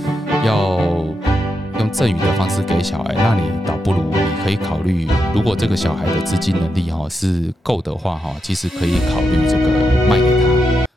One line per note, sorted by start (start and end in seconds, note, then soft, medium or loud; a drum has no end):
0.00 1.22 F#3 soft
0.00 1.22 D4 soft
0.04 0.14 D3 soft
0.04 0.12 D4 soft
0.04 0.15 F#4 soft
0.04 0.15 A4 soft
0.27 0.39 D3 medium
0.27 0.51 D4 medium
0.27 0.53 F#4 soft
0.27 0.53 A4 medium
0.52 0.63 D3 soft
0.52 0.60 D4 soft
0.52 0.62 F#4 soft
0.52 0.62 A4 soft
0.77 0.87 D3 soft
0.77 0.85 D4 soft
0.77 0.85 F#4 soft
0.77 0.86 A4 soft
1.25 1.48 G1 medium
1.25 1.34 G2 medium
1.25 4.91 G3 medium
1.25 4.91 B3 medium
1.25 1.48 D4 medium
1.25 1.48 G4 medium
1.25 1.48 B4 medium
1.25 taiko soft
1.74 1.83 G2 soft
1.74 1.82 D4 soft
1.74 1.82 G4 soft
1.74 1.82 B4 soft
1.97 2.06 G2 soft
1.97 2.06 D4 soft
1.97 2.05 G4 soft
1.97 2.05 B4 soft
2.19 2.30 G2 medium
2.19 2.44 D4 medium
2.19 2.43 G4 medium
2.19 2.43 B4 medium
2.45 2.55 G2 soft
2.45 2.54 D4 soft
2.45 2.53 G4 soft
2.45 2.53 B4 soft
2.68 2.77 G2 soft
2.68 2.77 D4 soft
2.68 2.77 G4 soft
2.68 2.76 B4 medium
3.16 3.40 G1 medium
3.16 3.26 G2 medium
3.16 3.40 D4 medium
3.16 3.40 G4 medium
3.16 3.39 B4 medium
3.64 3.73 G2 soft
3.64 3.74 D4 soft
3.64 3.72 G4 soft
3.64 3.73 B4 soft
3.89 3.97 G2 soft
3.89 3.98 D4 soft
3.89 3.97 G4 soft
3.89 3.98 B4 soft
4.13 4.21 G2 medium
4.13 4.36 D4 medium
4.13 4.36 G4 medium
4.13 4.35 B4 medium
4.37 4.45 G2 soft
4.37 4.45 D4 soft
4.37 4.45 G4 soft
4.37 4.46 B4 soft
4.60 4.68 G2 soft
4.60 4.69 D4 soft
4.60 4.71 G4 soft
4.60 4.68 B4 soft
5.08 5.32 E1 medium
5.08 5.17 E2 medium
5.08 6.97 G3 medium
5.08 6.98 B3 soft
5.08 5.33 E4 medium
5.08 5.33 G4 medium
5.08 5.32 B4 medium
5.08 taiko medium
5.57 5.65 E2 soft
5.57 5.67 E4 soft
5.57 5.67 G4 soft
5.57 5.66 B4 soft
5.81 5.90 E2 soft
5.81 5.89 E4 soft
5.81 5.91 G4 soft
5.81 5.90 B4 soft
6.05 6.13 E2 medium
6.05 6.28 E4 medium
6.05 6.29 G4 soft
6.05 6.28 B4 medium
6.29 6.37 E2 soft
6.29 6.38 E4 soft
6.29 6.40 G4 soft
6.29 6.37 B4 soft
6.53 6.62 E2 soft
6.53 6.62 E4 soft
6.53 6.63 G4 soft
6.53 6.61 B4 soft
7.02 cymbal swell soft
8.69 8.92 C#4 soft
8.69 8.92 C#5 soft
8.94 10.86 B1 soft
8.94 10.86 B2 soft
8.94 9.90 D#4 medium
8.94 10.86 B4 soft
8.94 9.90 D#5 soft
8.94 10.86 F#5 soft
8.94 taiko medium
8.94 impact medium
9.89 10.62 F#4 medium
9.89 10.35 D#5 medium
9.89 10.61 F#5 medium
9.89 taiko medium
10.37 10.84 B4 soft
10.61 10.86 E4 medium
10.61 10.85 E5 soft